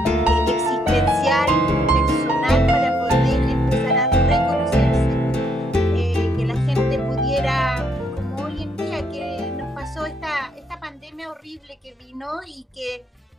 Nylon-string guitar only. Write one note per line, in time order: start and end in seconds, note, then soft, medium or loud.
0.06 0.85 D3 medium
0.06 0.43 A#3 medium
0.06 0.43 F4 medium
0.06 0.43 A4 medium
0.47 0.84 A#3 soft
0.47 0.84 F4 medium
0.47 0.84 A4 medium
0.87 1.66 F#2 medium
0.87 1.45 E3 soft
0.87 1.45 A#3 medium
0.87 1.45 D#4 medium
1.47 2.05 E3 medium
1.47 2.05 A#3 medium
1.47 2.05 D#4 medium
1.68 2.47 C#3 medium
2.08 2.45 E3 soft
2.08 2.46 A#3 soft
2.08 2.46 D#4 medium
2.49 3.28 F2 medium
2.49 2.89 E3 soft
2.49 2.89 A3 medium
2.49 2.90 C4 medium
3.11 3.68 E3 medium
3.11 3.68 A3 medium
3.11 3.68 C4 medium
3.31 4.09 C3 medium
3.71 3.97 E3 soft
3.71 3.97 A3 medium
3.71 3.97 C4 medium
4.12 4.91 F2 medium
4.12 4.69 E3 medium
4.12 4.69 A3 soft
4.12 4.70 C4 medium
4.72 5.29 E3 medium
4.72 5.29 A3 medium
4.72 5.30 C4 medium
4.93 5.72 C3 soft
5.34 5.70 E3 soft
5.34 5.70 A3 medium
5.34 5.71 C4 medium
5.73 6.53 F3 soft
5.73 5.99 A3 medium
5.73 6.00 E4 medium
5.73 6.00 G4 medium
6.14 6.54 A3 soft
6.14 6.54 E4 soft
6.14 6.55 G4 soft
6.56 7.34 C3 medium
6.75 7.32 A3 medium
6.75 7.33 E4 soft
6.75 7.33 G4 medium
7.36 8.15 C3 soft
7.36 7.62 F3 soft
7.36 7.62 A#3 medium
7.36 7.62 D4 medium
7.76 8.34 F3 soft
7.76 8.34 A#3 soft
7.76 8.34 D4 medium
8.17 8.96 G2 soft
8.37 8.74 F3 soft
8.37 8.75 A#3 soft
8.37 8.75 D4 medium
8.78 9.35 A3 medium
8.78 9.35 E4 medium
8.78 9.36 G4 medium
8.98 9.77 F3 soft
9.38 9.78 A3 soft
9.38 9.79 E4 soft
9.38 9.79 G4 medium
9.79 10.58 C3 soft
10.00 10.37 A3 soft
10.00 10.37 E4 soft
10.00 10.37 G4 medium
10.40 10.98 F3 medium
10.40 10.98 A#3 medium
10.40 10.98 D4 medium
10.60 11.39 C3 soft
11.00 11.41 F3 soft
11.00 11.41 A#3 soft
11.00 11.41 D4 soft
11.42 12.21 G2 soft
11.62 12.00 F3 soft
11.62 12.00 A#3 soft
11.62 12.00 D4 soft
12.03 12.20 F3 medium
12.03 12.20 A#3 soft
12.03 12.20 D4 medium